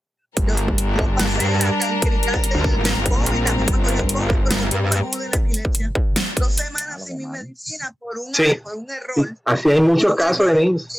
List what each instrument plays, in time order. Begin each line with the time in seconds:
0.37 wobble bass G1, string section G3 D4 A#4, kick, closed hi-hat
0.57 closed hi-hat
0.68 kick
0.78 closed hi-hat
0.99 kick
1.19 wobble bass G1, snare, closed hi-hat
1.40 wobble bass G2, closed hi-hat
1.61 closed hi-hat
1.82 closed hi-hat
2.02 kick, closed hi-hat
2.23 closed hi-hat
2.34 kick
2.44 closed hi-hat
2.55 wobble bass D2
2.64 kick
2.75 wobble bass G#1
2.85 string section C4, snare, closed hi-hat
2.96 wobble bass G1
3.06 kick, closed hi-hat
3.17 wobble bass A#1
3.26 closed hi-hat
3.47 closed hi-hat
3.58 wobble bass G#1
3.68 wobble bass G1, kick, closed hi-hat
3.89 closed hi-hat
3.99 kick
4.09 closed hi-hat
4.30 kick
4.51 wobble bass G1, snare, closed hi-hat
4.71 wobble bass G2, closed hi-hat
4.92 closed hi-hat
5.13 closed hi-hat
5.33 kick, closed hi-hat
5.54 closed hi-hat
5.65 kick
5.75 closed hi-hat
5.95 kick
6.16 snare, closed hi-hat
6.37 kick, closed hi-hat
6.57 closed hi-hat
6.78 closed hi-hat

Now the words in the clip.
Yo, yo pasé la, el crical del, del COVID, a mí no me cogió el COVID, pero por poco me jode la epilepsia. Dos semanas sin mis mano. medicinas por un, Sí. por un Sí, error Así hay muchos casos, Denise.